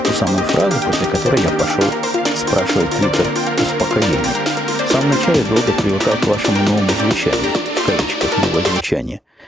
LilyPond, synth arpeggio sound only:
\new Staff \with { instrumentName = "Synth arpeggio sound" } { \time 4/4 \key g \minor \tempo 4 = 136 g'16 r16 c''16 g'16 ees''16 r16 g'16 g''16 r8 g'16 c''16 g'16 ees''16 g'16 g''16 | f'16 r16 c''16 f'16 d''16 r16 f'16 f''16 r8 f'16 c''16 f'16 d''16 f'16 f''16 | f'16 r16 c''16 f'16 d''16 r16 f'16 f''16 r8 f'16 c''16 f'16 d''16 f'16 f''16 | g'16 r16 bes'16 g'16 d''16 r16 g'16 g''16 r8 g'16 bes'16 g'16 d''16 g'16 g''16 |
g'16 r16 bes'16 g'16 d''16 r16 g'16 g''16 r8 g'16 bes'16 g'16 d''16 g'16 g''16 | }